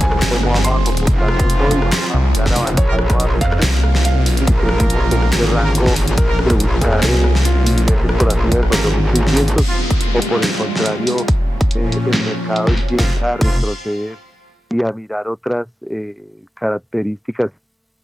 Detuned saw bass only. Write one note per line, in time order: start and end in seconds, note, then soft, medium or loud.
0.22 1.05 G1 medium
1.71 1.91 F1 loud
2.13 2.33 C2 loud
2.35 2.54 F1 loud
3.62 4.21 C2 loud
4.21 4.46 B1 loud
5.11 5.31 A#1 loud
7.03 7.62 C2 medium
7.62 7.86 B1 medium
8.52 8.71 A#1 loud